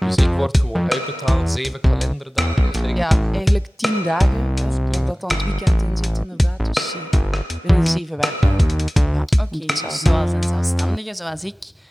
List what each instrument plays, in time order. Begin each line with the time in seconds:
0.02 analog synth bass F#2
0.18 analog synth bass F2, kick, closed hi-hat
0.55 kick, closed hi-hat
0.75 analog synth bass F2
0.91 cross-stick, closed hi-hat
1.28 analog synth bass E2, kick, closed hi-hat
1.65 analog synth bass C2, closed hi-hat
1.84 analog synth bass C2, kick
2.01 closed hi-hat
2.38 analog synth bass E2, cross-stick, closed hi-hat
2.58 analog synth bass B1, kick
2.75 analog synth bass A#1, closed hi-hat
3.11 analog synth bass A1, kick, closed hi-hat
3.47 kick, closed hi-hat
3.84 cross-stick, closed hi-hat
4.20 analog synth bass C2, kick, closed hi-hat
4.58 closed hi-hat
4.94 closed hi-hat
5.30 analog synth bass G1, cross-stick, closed hi-hat
5.67 analog synth bass A1, kick, closed hi-hat
6.04 closed hi-hat
6.40 kick, closed hi-hat
6.60 analog synth bass A1
6.77 cross-stick, closed hi-hat
7.13 analog synth bass G1, kick, closed hi-hat
7.34 cross-stick
7.50 analog synth bass E2, closed hi-hat
7.69 analog synth bass E2, kick
7.86 closed hi-hat
8.23 cross-stick, closed hi-hat
8.43 analog synth bass G2, kick
8.60 analog synth bass D#2, kick, closed hi-hat
8.70 closed hi-hat
8.80 closed hi-hat
8.88 closed hi-hat
8.96 analog synth bass D2, kick, closed hi-hat
9.33 kick, closed hi-hat
9.69 cross-stick, closed hi-hat
10.06 analog synth bass F2, kick, closed hi-hat
10.43 closed hi-hat
10.79 closed hi-hat